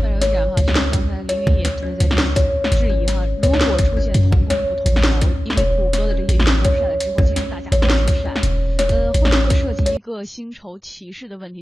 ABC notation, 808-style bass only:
X:1
M:4/4
L:1/16
Q:"Swing 16ths" 1/4=168
K:Alyd
V:1 name="808-style bass" clef=bass
G,,,4 z2 C,,4 z6 | C,, z4 z C,,4 z4 G,,,2- | G,,,4 z2 C,,4 G,,,4 F,,2 | A,,,2 z4 A,,,4 z4 E,,,2- |
E,,,4 z2 A,,,4 z6 | A,,,2 z4 A,,,4 z4 E,,,2- | E,,,4 z2 A,,,4 z6 |]